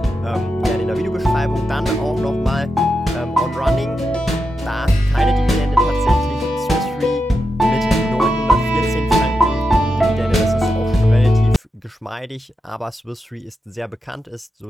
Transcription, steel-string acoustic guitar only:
0, 0, Header, 1, 2, 480
1, 0, Start_track
1, 0, Tempo, 605449
1, 28, Time_signature, 4, 2, 24, 8
1, 9165, End_track
2, 0, Start_track
2, 0, Title_t, "Steel-string acoustic guitar"
2, 0, Program_c, 0, 25
2, 0, Note_on_c, 0, 52, 49
2, 0, Note_on_c, 0, 57, 48
2, 24, Note_on_c, 0, 42, 60
2, 272, Note_off_c, 0, 52, 0
2, 275, Note_on_c, 0, 54, 55
2, 515, Note_on_c, 0, 64, 50
2, 734, Note_off_c, 0, 54, 0
2, 744, Note_on_c, 0, 54, 50
2, 979, Note_off_c, 0, 57, 0
2, 988, Note_on_c, 0, 57, 52
2, 1220, Note_off_c, 0, 64, 0
2, 1230, Note_on_c, 0, 64, 48
2, 1461, Note_off_c, 0, 54, 0
2, 1470, Note_on_c, 0, 54, 51
2, 1710, Note_off_c, 0, 57, 0
2, 1723, Note_on_c, 0, 57, 47
2, 1920, Note_off_c, 0, 42, 0
2, 1922, Note_off_c, 0, 54, 0
2, 1922, Note_off_c, 0, 64, 0
2, 1957, Note_off_c, 0, 57, 0
2, 1959, Note_on_c, 0, 40, 60
2, 2202, Note_on_c, 0, 52, 55
2, 2455, Note_on_c, 0, 64, 46
2, 2675, Note_off_c, 0, 52, 0
2, 2684, Note_on_c, 0, 52, 48
2, 2938, Note_on_c, 0, 61, 50
2, 3159, Note_off_c, 0, 61, 0
2, 3164, Note_off_c, 0, 64, 0
2, 3169, Note_on_c, 0, 61, 47
2, 3284, Note_off_c, 0, 61, 0
2, 3284, Note_on_c, 0, 64, 38
2, 3398, Note_off_c, 0, 52, 0
2, 3413, Note_on_c, 0, 52, 46
2, 3658, Note_on_c, 0, 61, 43
2, 3856, Note_off_c, 0, 61, 0
2, 3875, Note_off_c, 0, 40, 0
2, 3878, Note_off_c, 0, 64, 0
2, 3878, Note_on_c, 0, 43, 68
2, 3882, Note_off_c, 0, 52, 0
2, 4141, Note_on_c, 0, 59, 56
2, 4307, Note_off_c, 0, 43, 0
2, 4366, Note_on_c, 0, 55, 54
2, 4600, Note_on_c, 0, 71, 60
2, 4791, Note_off_c, 0, 55, 0
2, 4839, Note_on_c, 0, 50, 60
2, 5076, Note_off_c, 0, 71, 0
2, 5089, Note_on_c, 0, 71, 57
2, 5267, Note_off_c, 0, 50, 0
2, 5336, Note_on_c, 0, 55, 56
2, 5560, Note_off_c, 0, 71, 0
2, 5569, Note_on_c, 0, 71, 60
2, 5755, Note_off_c, 0, 55, 0
2, 5771, Note_off_c, 0, 71, 0
2, 5777, Note_off_c, 0, 59, 0
2, 5802, Note_on_c, 0, 40, 69
2, 6042, Note_on_c, 0, 57, 55
2, 6228, Note_off_c, 0, 40, 0
2, 6274, Note_on_c, 0, 52, 59
2, 6512, Note_on_c, 0, 64, 53
2, 6704, Note_off_c, 0, 52, 0
2, 6747, Note_on_c, 0, 47, 64
2, 6990, Note_on_c, 0, 69, 61
2, 7180, Note_off_c, 0, 47, 0
2, 7224, Note_on_c, 0, 52, 55
2, 7462, Note_off_c, 0, 64, 0
2, 7465, Note_on_c, 0, 64, 55
2, 7659, Note_off_c, 0, 52, 0
2, 7696, Note_on_c, 0, 42, 71
2, 7720, Note_off_c, 0, 64, 0
2, 7948, Note_off_c, 0, 57, 0
2, 7951, Note_on_c, 0, 57, 59
2, 8134, Note_off_c, 0, 42, 0
2, 8177, Note_on_c, 0, 54, 63
2, 8413, Note_on_c, 0, 64, 55
2, 8615, Note_off_c, 0, 54, 0
2, 8663, Note_on_c, 0, 42, 62
2, 8912, Note_off_c, 0, 69, 0
2, 8915, Note_on_c, 0, 66, 59
2, 9097, Note_off_c, 0, 42, 0
2, 9165, Note_off_c, 0, 57, 0
2, 9165, Note_off_c, 0, 64, 0
2, 9165, Note_off_c, 0, 66, 0
2, 9165, End_track
0, 0, End_of_file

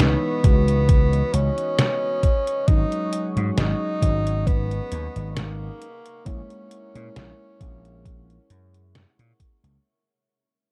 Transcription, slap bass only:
0, 0, Header, 1, 2, 480
1, 0, Start_track
1, 0, Tempo, 895522
1, 1437, Time_signature, 4, 2, 24, 8
1, 5744, End_track
2, 0, Start_track
2, 0, Title_t, "Slap bass"
2, 0, Program_c, 0, 36
2, 0, Note_on_c, 0, 37, 90
2, 75, Note_off_c, 0, 37, 0
2, 237, Note_on_c, 0, 37, 83
2, 647, Note_off_c, 0, 37, 0
2, 716, Note_on_c, 0, 37, 106
2, 795, Note_off_c, 0, 37, 0
2, 1436, Note_on_c, 0, 32, 103
2, 1515, Note_off_c, 0, 32, 0
2, 1804, Note_on_c, 0, 44, 102
2, 1872, Note_off_c, 0, 44, 0
2, 1916, Note_on_c, 0, 32, 88
2, 1995, Note_off_c, 0, 32, 0
2, 2156, Note_on_c, 0, 32, 83
2, 2566, Note_off_c, 0, 32, 0
2, 2636, Note_on_c, 0, 39, 101
2, 2715, Note_off_c, 0, 39, 0
2, 2765, Note_on_c, 0, 32, 95
2, 3047, Note_off_c, 0, 32, 0
2, 3357, Note_on_c, 0, 34, 103
2, 3435, Note_off_c, 0, 34, 0
2, 3726, Note_on_c, 0, 46, 102
2, 3793, Note_off_c, 0, 46, 0
2, 3838, Note_on_c, 0, 34, 86
2, 3916, Note_off_c, 0, 34, 0
2, 4078, Note_on_c, 0, 34, 85
2, 4488, Note_off_c, 0, 34, 0
2, 4556, Note_on_c, 0, 42, 101
2, 4844, Note_off_c, 0, 42, 0
2, 4926, Note_on_c, 0, 46, 95
2, 4993, Note_off_c, 0, 46, 0
2, 5165, Note_on_c, 0, 37, 88
2, 5233, Note_off_c, 0, 37, 0
2, 5744, End_track
0, 0, End_of_file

